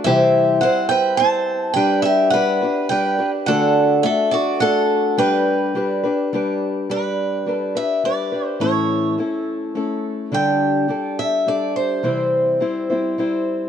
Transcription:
steel-string acoustic guitar
0.04 C3 E3 G3 C4 E4 G4 C5 E5
0.61 G3 C4 E4 C5 F#5
0.89 B4 G5
1.17 G3 C4 E4 C5 A5
1.22 C5
1.74 G3 D4 G4 B4 G5
2.02 G4 E5
2.30 G3 D4 B4 F#5
2.35 G4 B4
2.62 D4 G4 B4
2.89 G3 D4 G4 B4 G5
3.19 D4 G4 B4
3.46 D3 A3 D4 F#4 A4 F#5
4.03 A3 D4 F#4 A4 E5
4.31 D4 F#4 A4 D5
4.60 A3 D4 F#4 A4 F#5
5.17 G3 D4 G4 B4 G5
5.75 G3 D4 G4 B4
6.03 D4 G4 B4
6.33 G3 D4 G4 B4
6.90 G3 D4 G4 B4
7.46 G3 D4 G4 B4
7.54 A4
7.75 D4 G4 B4 E5
8.04 G3 D4 G4 B4 D5
8.32 D4 G4 B4
8.46 C5
8.60 A2 E3 A3 C#4 E4 A4 C#5
9.18 A3 C#4 E4 A4
9.75 A3 C#4 E4 A4
10.32 D3 G3 D4 G4 A4 G5
10.88 G3 D4 G4 A4
11.19 E5
11.46 G3 D4 G4 A4 D5
11.76 C5
12.03 C3 E3 G3 C4 E4 C5
12.60 G3 C4 E4 C5
12.90 G3 C4 E4 C5
13.18 G3 C4 E4 C5

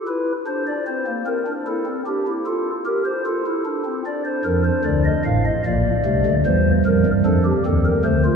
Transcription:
pipe organ
0.07 E4 B4
0.47 D4 C5
0.67 D5
0.87 C4 C5
1.07 A#3
1.26 C4 A#4
1.47 D4
1.67 E4 A4
1.86 C4
2.07 D4 G4
2.27 E4
2.46 F4 A4
2.86 G4 A#4
3.06 C5
3.26 F4 A4
3.46 E4
3.66 D4
3.85 C4
4.06 D4 D5
4.25 C5
4.45 F2 F3 A#4
4.65 C5
4.84 D2 D3 D5
5.05 D#5
5.25 A1 A2 F5
5.45 D#5
5.66 A#1 A#2 A#3 D5
6.05 C2 C3 A3
6.26 D2 D3
6.46 E2 E3 G3 C5
6.86 F2 F3 A#4
7.06 G2 G3
7.25 F2 F3 D4 A4
7.45 G4
7.66 D#2 D#3 C4 A4
7.86 A#4
8.05 D2 D3 A3 C5
8.25 F4

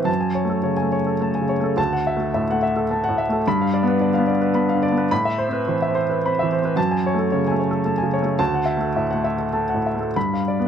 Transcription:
upright piano
Already playing: A2 E3 C4 B4 C5 E5 B5
0.04 F#2 A5
0.21 G#5
0.35 C#5
0.45 A3
0.50 A4
0.63 C#3 C#5
0.77 G#5
0.82 A3
0.92 C#5
1.07 A4
1.21 A3 A5
1.35 G#5
1.41 C#3
1.49 C#5
1.60 A3 A4
1.77 D2 A5
1.93 F#5
2.07 E5
2.17 A3 A4
2.34 A2 E5
2.50 A3 F#5
2.63 E5
2.76 A4
2.91 A3 A5
3.04 F#5
3.09 A2
3.18 E5
3.29 A3 A4
3.47 G2 B5
3.61 F5
3.74 D5
3.83 B3
3.88 B4
4.01 D3 D5
4.14 F5
4.18 B3
4.27 D5
4.42 B4
4.54 B3 B5
4.69 F5
4.74 D3
4.83 D5
4.92 B3
4.98 B4
5.11 A2 B5
5.25 E5
5.38 C5
5.48 C4
5.53 B4
5.68 E3 C5
5.82 E5
5.88 C4
5.95 C5
6.10 B4
6.26 C4 B5
6.39 E3 E5
6.53 C5
6.62 C4 B4
6.76 F#2 A5
6.91 G#5
7.06 C#5
7.14 A3
7.19 A4
7.32 C#3 C#5
7.48 A3 G#5
7.60 C#5
7.71 A4
7.85 A3 A5
7.98 G#5
8.03 C#3
8.13 C#5
8.22 A3 A4
8.39 D2 A5
8.54 F#5
8.66 E5
8.77 A3 A4
8.96 A2 E5
9.11 A3 F#5
9.24 E5
9.38 A4
9.53 A3 A5
9.69 F#5
9.74 A2
9.86 E5
9.95 A3
10.01 A4
10.16 G2 B5
10.33 F5
10.48 D5
10.60 B3

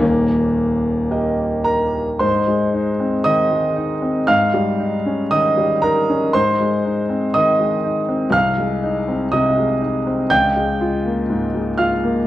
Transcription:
grand piano
0.00 D#1 D#2 A#3
1.11 G4 A#4 D#5
1.64 A#4 A#5
2.19 G#2 C5 C6
2.47 G#3
2.74 D#4
3.00 C4
3.24 D#3 D#5 D#6
3.51 G#3
3.77 D#4
4.02 C4
4.27 G#2 F5 F6
4.54 G3
4.79 D#4
5.06 C#4
5.31 D#3 D#5 D#6
5.57 G3
5.82 D#4 A#4 A#5
6.09 C#4
6.33 G#2 C5 C6
6.60 G#3
6.85 D#4
7.09 C4
7.34 D#3 D#5 D#6
7.60 G#3
7.84 D#4
8.09 C4
8.30 C2 F5 F6
8.58 G#3
8.83 D#4
9.08 C4
9.32 C3 D#5 D#6
9.57 G#3
9.82 D#4
10.07 C4
10.30 C#2 G5 G6
10.57 G#3
10.81 F4
11.05 A#3
11.29 G#2
11.54 G#3
11.77 F4 F5 F6
12.03 A#3

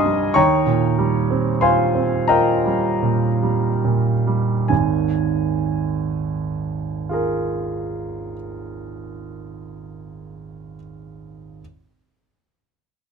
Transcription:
grand piano
Already playing: C2 G2 G3 C4 D#4 D#5 F5 G#5 A#5 C6 C#6 D#6 F6
0.06 G3
0.34 D#2 C#5 G5 A#5 C#6
0.66 A#2
0.99 G3
1.31 C4
1.61 F4 C5 F5 G#5 C6
1.95 C4
2.28 F4 A#4 D#5 G5 A#5
2.66 G3
3.03 A#2
3.43 G3
3.85 A#2
4.27 G3
4.68 G#1 D#2 G#5
7.09 F4 G#4
7.13 A#4

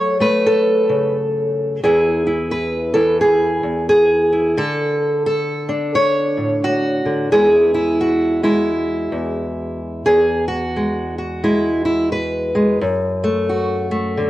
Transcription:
steel-string acoustic guitar
Already playing: F#3 A3 A4 C#5
0.20 A3 B4
0.46 A4
0.89 C#3
1.83 E2 E3 E4 G#4
2.27 E4
2.51 B4
2.94 E3 A4
3.21 G#4
3.63 E2
3.89 G#4
4.32 E4
4.57 D3 A4
5.26 A4
5.69 D4
5.95 C#5
6.37 A2
6.64 F#4
7.05 D3
7.32 E2 G#3 E4 G#4
7.74 E4
8.01 F#4
8.43 G#3 E4
9.12 E2
10.06 E2 G#4
10.48 F#4
10.76 G#3
11.18 F#4
11.44 G#3 E4
11.85 E4
12.12 B4
12.55 G#3
12.81 F#2
13.24 A3
13.49 F#4
13.91 A3
14.17 D3

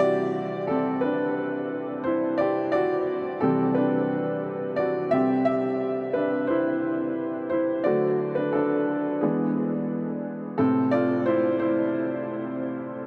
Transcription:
upright piano
Already playing: C3 E3 G3 G4 E5
0.00 F#4 D5
0.67 C4 A4
1.01 D4 B4
2.04 E4 C5
2.38 G4 D5
2.72 F#4 D5
3.41 C3 E3 G3 C4 A4
3.75 D4 B4
4.76 F#4 D5
5.11 C3 G3 C4 G4 E5
5.45 G4 E5
6.13 D4 B4
6.47 E4 C5
7.50 E4 C5
7.84 D3 F#3 A3 F#4 D5
8.35 D4 B4
8.53 D4 A4
9.21 E3 G#3 B3 D4 G#4
10.58 A2 C3 C4 A4
10.91 F4 D5
11.26 E4 C5
11.59 E4 C5

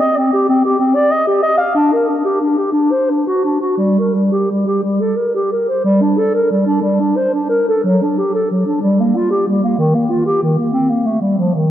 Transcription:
clarinet
0.01 D#5
0.17 C4
0.33 G4
0.49 C4
0.65 G4
0.79 C4
0.95 D5
1.11 D#5
1.27 G4
1.43 D#5
1.58 F5
1.75 D4
1.93 A#4
2.08 D4
2.25 G4
2.41 D4
2.58 G4
2.72 D4
2.91 C5
3.10 D4
3.27 F#4
3.44 D4
3.61 F#4
3.77 G3
3.99 A#4
4.14 G3
4.32 G4
4.50 G3
4.66 G4
4.83 G3
5.01 A4
5.16 A#4
5.35 G4
5.52 A#4
5.69 C5
5.84 G3
6.02 D4
6.18 A4
6.35 A#4
6.50 G3
6.66 D4
6.82 G3
7.00 D4
7.16 C5
7.33 D4
7.49 A#4
7.69 A4
7.84 F#3
8.03 D4
8.18 G4
8.35 A4
8.51 F#3
8.66 D4
8.81 G3
9.00 A#3
9.16 F4
9.31 G4
9.47 G3
9.63 A#3
9.78 D#3
9.95 A#3
10.10 F4
10.26 G4
10.43 D#3
10.58 A#3
10.73 C4
10.90 A#3
11.05 A3
11.21 G3
11.38 F3
11.54 D#3

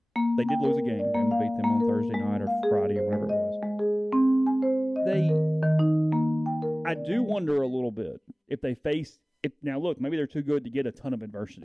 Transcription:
marimba
0.16 A#3
0.49 G5
0.65 A#4
0.99 D5
1.14 A#3
1.31 F5
1.64 A#3
1.80 A#4
2.14 G#3
2.47 F5
2.63 G#4
2.96 C5
3.13 G#3
3.29 D#5
3.63 G#3
3.79 G#4
4.12 C4
4.47 G#5
4.62 C5
4.96 D#5
5.13 D#3
5.29 A#4
5.63 D#3
5.79 D#4
6.12 A#3
6.46 G5
6.62 A#4
6.95 D5
7.12 G3
7.62 G3
7.78 G4

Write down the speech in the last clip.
They did lose a game. Bama beat them on Thursday night or Friday or whenever it was. They, I do wonder a little bit if they face. If now look, maybe they're too good to get a ton of adversity.